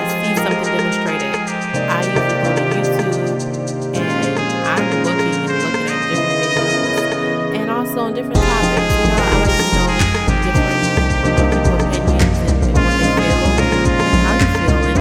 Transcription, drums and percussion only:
0.09 shaker medium
0.24 shaker medium
0.36 cross-stick medium
0.36 shaker medium
0.51 cross-stick medium
0.51 shaker soft
0.64 shaker medium
0.79 cross-stick medium
0.79 shaker soft
0.92 shaker medium
1.07 shaker soft
1.20 shaker medium
1.34 cross-stick medium
1.34 shaker soft
1.47 shaker medium
1.62 shaker soft
1.74 shaker medium
1.90 shaker soft
2.03 shaker medium
2.16 cross-stick medium
2.16 shaker soft
2.29 shaker medium
2.44 shaker medium
2.57 cross-stick medium
2.57 shaker medium
2.71 cross-stick medium
2.71 shaker soft
2.84 shaker medium
2.99 cross-stick medium
2.99 shaker medium
3.12 shaker medium
3.27 shaker soft
3.40 shaker medium
3.54 shaker soft
3.67 shaker medium
3.82 shaker soft
3.95 shaker medium
4.10 shaker soft
4.23 shaker medium
4.36 cross-stick medium
4.36 shaker soft
4.50 shaker medium
4.65 shaker medium
4.77 cross-stick medium
4.77 shaker medium
4.92 cross-stick medium
4.92 shaker soft
5.04 shaker medium
5.19 cross-stick medium
5.19 shaker soft
5.33 shaker medium
5.47 shaker soft
5.60 shaker medium
5.74 cross-stick medium
5.74 shaker medium
5.88 shaker medium
6.02 shaker soft
6.15 shaker medium
6.30 shaker soft
6.43 shaker medium
6.57 cross-stick medium
6.57 shaker soft
6.70 shaker medium
6.85 shaker medium
6.97 cross-stick medium
6.97 shaker medium
7.12 cross-stick medium
7.12 shaker soft
8.35 kick loud
8.35 crash loud
8.35 shaker medium
8.50 shaker medium
8.62 high conga medium
8.62 shaker medium
8.77 cross-stick loud
8.77 high conga medium
8.77 shaker medium
8.90 kick loud
8.90 shaker medium
9.04 high conga medium
9.04 shaker medium
9.17 cross-stick loud
9.17 low conga medium
9.17 shaker medium
9.32 cross-stick medium
9.32 high conga medium
9.32 shaker medium
9.45 kick loud
9.45 low conga medium
9.45 shaker medium
9.59 cross-stick medium
9.59 high conga medium
9.59 shaker medium
9.73 high conga medium
9.73 shaker medium
9.87 shaker medium
10.00 kick loud
10.00 clap loud
10.00 mid tom medium
10.00 high conga medium
10.00 shaker medium
10.14 cross-stick loud
10.14 shaker medium
10.28 low conga medium
10.28 shaker medium
10.42 shaker soft
10.55 kick loud
10.55 shaker medium
10.70 shaker soft
10.83 high conga medium
10.83 shaker medium
10.97 cross-stick loud
10.97 high conga medium
10.97 shaker medium
11.10 kick loud
11.10 shaker medium
11.24 high conga medium
11.24 shaker medium
11.37 low conga medium
11.37 shaker medium
11.52 cross-stick loud
11.52 high conga medium
11.52 shaker medium
11.65 kick loud
11.65 low conga medium
11.65 shaker medium
11.79 cross-stick loud
11.79 high conga medium
11.79 shaker medium
11.93 high conga medium
11.93 shaker medium
12.08 shaker medium
12.20 kick loud
12.20 clap loud
12.20 mid tom medium
12.20 high conga medium
12.20 shaker medium
12.34 shaker medium
12.48 low conga medium
12.48 shaker medium
12.62 shaker medium
12.75 kick loud
12.75 shaker medium
12.91 shaker soft
13.03 high conga medium
13.03 shaker medium
13.17 cross-stick medium
13.17 high conga medium
13.17 shaker soft
13.30 kick loud
13.30 shaker medium
13.45 high conga medium
13.45 shaker medium
13.57 cross-stick loud
13.57 low conga medium
13.57 shaker medium
13.72 cross-stick medium
13.72 high conga medium
13.72 shaker medium
13.85 kick loud
13.85 low conga medium
13.85 shaker medium
13.99 cross-stick medium
13.99 high conga medium
13.99 shaker medium
14.13 high conga medium
14.13 shaker medium
14.28 shaker medium
14.41 kick loud
14.41 clap medium
14.41 mid tom medium
14.41 high conga medium
14.41 shaker medium
14.55 cross-stick loud
14.55 shaker medium
14.68 low conga medium
14.68 shaker medium
14.83 shaker medium
14.95 kick loud
14.95 low conga medium
14.95 shaker medium

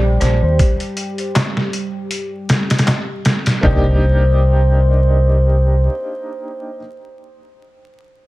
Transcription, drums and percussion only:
0.21 snare medium
0.21 closed hi-hat medium
0.59 kick loud
0.59 closed hi-hat medium
0.80 closed hi-hat soft
0.97 closed hi-hat medium
1.18 closed hi-hat soft
1.35 snare loud
1.35 closed hi-hat medium
1.35 darbuka tek medium
1.57 snare soft
1.73 closed hi-hat medium
2.11 closed hi-hat medium
2.49 snare loud
2.49 closed hi-hat medium
2.70 snare medium
2.70 closed hi-hat medium
2.79 snare medium
2.79 closed hi-hat medium
2.87 snare loud
2.87 closed hi-hat medium
2.87 darbuka tek medium
3.25 snare loud
3.25 closed hi-hat medium
3.46 snare loud
3.46 closed hi-hat medium
3.63 kick loud
3.63 floor tom loud

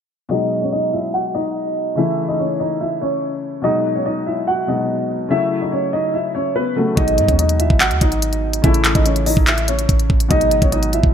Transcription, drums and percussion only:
6.97 kick loud
6.97 closed hi-hat medium
7.08 closed hi-hat medium
7.18 closed hi-hat medium
7.29 kick medium
7.29 closed hi-hat medium
7.39 closed hi-hat medium
7.49 closed hi-hat medium
7.60 closed hi-hat medium
7.70 kick loud
7.80 clap loud
7.80 closed hi-hat medium
7.91 closed hi-hat medium
8.01 kick loud
8.01 closed hi-hat medium
8.12 closed hi-hat medium
8.22 closed hi-hat medium
8.33 closed hi-hat soft
8.53 closed hi-hat medium
8.64 kick loud
8.64 closed hi-hat medium
8.74 closed hi-hat medium
8.85 clap loud
8.85 closed hi-hat medium
8.95 kick medium
8.95 closed hi-hat medium
9.06 closed hi-hat medium
9.16 closed hi-hat medium
9.26 open hi-hat medium
9.37 kick loud
9.47 clap loud
9.47 closed hi-hat medium
9.58 closed hi-hat medium
9.68 closed hi-hat medium
9.79 closed hi-hat medium
9.89 kick loud
9.89 closed hi-hat medium
9.99 closed hi-hat soft
10.10 kick medium
10.20 closed hi-hat medium
10.31 kick loud
10.31 closed hi-hat medium
10.41 closed hi-hat medium
10.51 closed hi-hat medium
10.62 kick loud
10.62 closed hi-hat medium
10.72 closed hi-hat medium
10.83 closed hi-hat medium
10.93 closed hi-hat medium
11.04 kick medium

